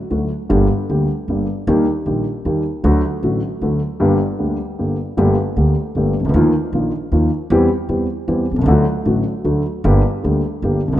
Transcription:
0.10 D2 D3 F#3 A3 F#4
0.49 G1 G2 D3 G3 A#3 G4
0.89 D2 D3 G3 A#3 G4
1.28 G1 G2 D3 G3 A#3 G4
1.67 D#2 D#3 G3 A#3 G4
2.06 A#1 A#2 D#3 G3 A#3 G4
2.45 D#2 D#3 G3 A#3 G4
2.84 D2 D3 F#3 A3 F#4
3.23 A1 A2 D3 F#3 A3 F#4
3.61 D2 D3 F#3 A3 F#4
4.00 G1 G2 D3 G3 A#3 G4
4.39 D2 D3 G3 A#3 G4
4.79 G1 G2 D3 G3 A#3 G4
5.17 G1 G2 D3 A3 A#3 G4
5.56 D2 D3 A3 A#3 G4
5.95 G1 G2 D3 A3 A#3 G4
6.20 C2
6.25 C#2
6.29 D2
6.34 D#2 D#3 F3 A#3 F4
6.73 A#1 A#2 D#3 F3 A#3 F4
7.12 D#2 D#3 F3 A#3 F4
7.50 E2 E3 G3 C4 G4
7.89 E2 E3 G3 C4 G4
8.28 E2 E3 G3 C4 G4
8.51 B1
8.56 C2
8.61 C#2
8.66 D2 D3 F#3 A3 F#4
9.05 A1 A2 D3 F#3 A3 F#4
9.44 D2 D3 F#3 A3 F#4
9.84 G1 G2 D3 G3 A#3 G4
10.23 D2 D3 G3 A#3 G4
10.62 G1 G2 D3 G3 A#3 G4
10.87 C2
10.92 C#2

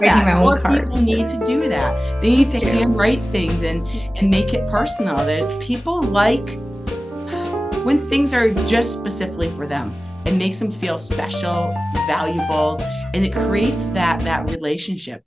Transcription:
Already playing: G3 C4 C#4 F4 G4 A4 A#4 C5 C#5
0.10 C#2, snare, hi-hat pedal
0.94 D2, brush sweep, snare
1.19 E4
1.41 A4
1.61 C5
1.78 C2 D5, snare, hi-hat pedal
2.36 snare
2.62 A1 A3 C4 E4 F4, brush sweep, snare
3.47 G1, snare, hi-hat pedal
4.31 F1 C5, brush sweep, snare
4.55 D#5
4.77 F5
4.89 muted upright bass stroke
4.99 D5
5.17 G#1 D#5, snare, hi-hat pedal
5.41 G4
5.74 snare
6.02 A#1 G#3 C4 D4 G4, brush sweep, snare
6.87 F2, snare, hi-hat pedal
6.91 A#4
7.11 D4
7.32 F4
7.44 snare
7.53 G#4
7.72 D#2 G4, brush sweep, snare
8.55 D2 A3 D4 F4 G4, snare, hi-hat pedal
9.41 F2, brush sweep, snare
10.25 A2, snare, hi-hat pedal
10.82 snare
11.10 G2 A#4, brush sweep, snare
11.34 D5
11.54 F5
11.76 A5
11.94 F2 A#5, snare, hi-hat pedal
12.17 A5
12.39 G5
12.51 snare
12.59 F5
12.78 C2 E5, brush sweep, snare
13.35 A#3 D4 E4 A4
13.62 A1, snare, hi-hat pedal
14.19 kick, snare
14.46 F1, brush sweep, snare

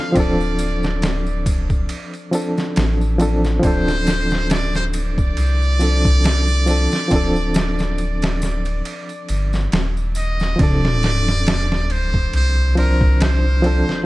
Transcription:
Already playing: F3 C4 D4 A4 F5
0.12 D1 F3 C4, kick, ride, tambourine
0.16 D4 A4 D5
0.41 tambourine
0.59 ride, tambourine
0.83 snare, tambourine
1.02 snare, ride, tambourine
1.27 tambourine
1.46 kick, ride, tambourine, triangle
1.70 kick, tambourine
1.89 ride, tambourine
2.14 ride, tambourine
2.31 F3 C4 D4 A4, ride, tambourine
2.58 snare, tambourine
2.76 A1, snare, ride, tambourine
3.01 tambourine
3.18 F3 C4 D4 A4, ride, tambourine
3.44 snare, tambourine
3.60 D1 F3 C4, kick, ride
3.64 D4 A4 C5, tambourine
3.88 snare, tambourine
4.07 snare, ride, tambourine
4.31 snare, tambourine
4.50 D5, snare, ride, tambourine
4.75 C5, snare, tambourine
4.93 D5, ride, tambourine, triangle
5.18 kick, tambourine
5.37 C2, ride, tambourine
5.62 tambourine
5.79 F3 C4 D4 A4, ride, tambourine
6.05 kick, tambourine
6.24 snare, ride, tambourine
6.48 tambourine, triangle
6.67 F3 C4 D4, ride, tambourine
6.71 A4
6.92 snare, tambourine
7.08 D1 F3 C4, kick, ride, tambourine
7.13 D4 A4
7.36 tambourine
7.54 snare, ride, tambourine
7.79 snare, tambourine
7.98 ride, tambourine
8.22 snare, ride, tambourine
8.42 snare, tambourine, triangle
8.65 ride, tambourine
8.85 ride, tambourine
9.09 ride, tambourine
9.29 G1, ride, tambourine
9.53 snare, tambourine
9.72 D#1, snare, ride, tambourine
9.97 tambourine
10.15 D#5, ride, tambourine
10.40 snare, tambourine
10.56 D1 F3 C4, kick, ride, sub drop
10.60 D4 A4 D5
10.85 snare
11.03 snare, ride
11.28 snare
11.47 snare, ride
11.72 snare
11.90 C5, ride
12.14 kick
12.33 C2 C5, ride
12.75 F3 C4 D4 A#4 C5, ride
13.01 kick
13.21 C5, snare, ride
13.62 F3 C4 D4 A4, ride
13.89 snare

